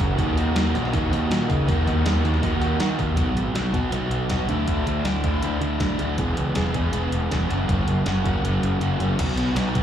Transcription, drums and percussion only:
0.00 open hi-hat
0.18 kick, open hi-hat
0.38 open hi-hat
0.56 snare, open hi-hat
0.75 open hi-hat
0.85 snare
0.94 kick, open hi-hat
1.13 open hi-hat
1.31 snare, open hi-hat
1.50 kick, open hi-hat
1.68 kick, open hi-hat
1.87 open hi-hat
2.06 snare, open hi-hat
2.25 open hi-hat
2.34 snare
2.43 kick, open hi-hat
2.62 open hi-hat
2.80 snare, open hi-hat
2.99 kick, open hi-hat
3.17 kick, closed hi-hat
3.37 closed hi-hat
3.55 snare, closed hi-hat
3.74 kick, closed hi-hat
3.92 closed hi-hat
4.11 closed hi-hat
4.30 kick, snare, closed hi-hat
4.49 closed hi-hat
4.68 kick, closed hi-hat
4.87 closed hi-hat
5.05 snare, closed hi-hat
5.24 kick, closed hi-hat
5.42 closed hi-hat
5.61 closed hi-hat
5.80 kick, snare, closed hi-hat
5.99 closed hi-hat
6.18 kick, closed hi-hat
6.37 closed hi-hat
6.55 snare, closed hi-hat
6.74 kick, closed hi-hat
6.93 closed hi-hat
7.12 closed hi-hat
7.31 kick, snare, closed hi-hat
7.50 snare, closed hi-hat
7.69 kick, closed hi-hat
7.88 closed hi-hat
8.06 snare, closed hi-hat
8.25 kick, closed hi-hat
8.45 closed hi-hat
8.63 closed hi-hat
8.81 closed hi-hat
9.00 closed hi-hat
9.19 kick, closed hi-hat, crash
9.37 closed hi-hat
9.56 snare, closed hi-hat
9.75 kick, closed hi-hat

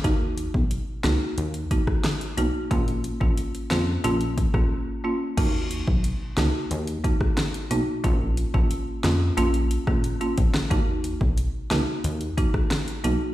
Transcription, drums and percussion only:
0.04 kick, closed hi-hat
0.38 closed hi-hat
0.54 kick
0.71 closed hi-hat
1.04 cross-stick, snare, closed hi-hat
1.38 closed hi-hat
1.54 closed hi-hat
1.71 kick, closed hi-hat
1.87 kick, cross-stick
2.04 cross-stick, snare, closed hi-hat
2.21 closed hi-hat
2.38 closed hi-hat
2.71 kick, closed hi-hat
2.88 closed hi-hat
3.04 closed hi-hat
3.21 kick
3.37 closed hi-hat
3.55 closed hi-hat
3.71 cross-stick, snare, closed hi-hat
4.04 closed hi-hat
4.21 closed hi-hat
4.38 kick, closed hi-hat
4.54 kick, cross-stick
5.38 kick, closed hi-hat, crash
5.71 closed hi-hat
5.88 kick
6.04 closed hi-hat
6.37 cross-stick, snare, closed hi-hat
6.71 closed hi-hat
6.87 closed hi-hat
7.04 kick, closed hi-hat
7.21 kick, cross-stick
7.37 cross-stick, snare, closed hi-hat
7.54 closed hi-hat
7.71 closed hi-hat
8.04 kick, closed hi-hat
8.37 closed hi-hat
8.54 kick
8.71 closed hi-hat
9.04 cross-stick, snare, closed hi-hat
9.38 closed hi-hat
9.54 closed hi-hat
9.71 closed hi-hat
9.87 kick, cross-stick
10.04 closed hi-hat
10.21 closed hi-hat
10.38 kick, closed hi-hat
10.54 cross-stick, snare
10.71 kick, closed hi-hat
11.04 closed hi-hat
11.21 kick
11.37 closed hi-hat
11.71 cross-stick, snare, closed hi-hat
12.04 closed hi-hat
12.21 closed hi-hat
12.38 kick, closed hi-hat
12.54 kick, cross-stick
12.71 cross-stick, snare, closed hi-hat
12.88 closed hi-hat
13.04 closed hi-hat

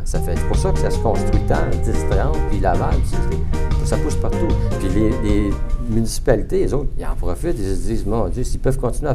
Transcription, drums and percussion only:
0.14 closed hi-hat
0.36 closed hi-hat
0.54 kick, cross-stick, closed hi-hat
0.75 closed hi-hat
0.94 closed hi-hat
1.15 closed hi-hat
1.33 kick, cross-stick, closed hi-hat
1.54 closed hi-hat
1.72 closed hi-hat
1.94 closed hi-hat
2.11 kick, cross-stick, closed hi-hat
2.33 closed hi-hat
2.52 closed hi-hat
2.74 closed hi-hat
2.92 kick, cross-stick, closed hi-hat
3.13 closed hi-hat
3.31 closed hi-hat
3.53 closed hi-hat
3.71 kick, cross-stick, closed hi-hat
3.92 closed hi-hat
4.11 closed hi-hat
4.32 closed hi-hat
4.50 kick, cross-stick, closed hi-hat
4.71 closed hi-hat
4.89 closed hi-hat
5.11 closed hi-hat
5.29 kick, cross-stick, closed hi-hat
5.51 closed hi-hat
5.70 closed hi-hat
5.91 closed hi-hat
6.09 kick, snare
6.22 mid tom
6.36 snare

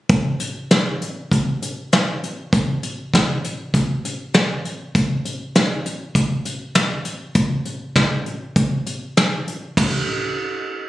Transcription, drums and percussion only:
0.09 kick, closed hi-hat
0.40 closed hi-hat
0.71 snare, closed hi-hat
1.02 closed hi-hat
1.32 kick, closed hi-hat
1.62 closed hi-hat
1.93 snare, closed hi-hat
2.23 closed hi-hat
2.53 kick, closed hi-hat
2.83 closed hi-hat
3.14 kick, snare, closed hi-hat
3.44 closed hi-hat
3.74 kick, closed hi-hat
4.05 closed hi-hat
4.34 snare, closed hi-hat
4.65 closed hi-hat
4.95 kick, closed hi-hat
5.25 closed hi-hat
5.55 snare, closed hi-hat
5.86 closed hi-hat
6.15 kick, closed hi-hat
6.45 closed hi-hat
6.75 snare, closed hi-hat
7.05 closed hi-hat
7.35 kick, closed hi-hat
7.65 closed hi-hat
7.95 kick, snare, closed hi-hat
8.26 closed hi-hat
8.56 kick, closed hi-hat
8.86 closed hi-hat
9.17 snare, closed hi-hat
9.47 closed hi-hat
9.77 kick, floor tom, crash

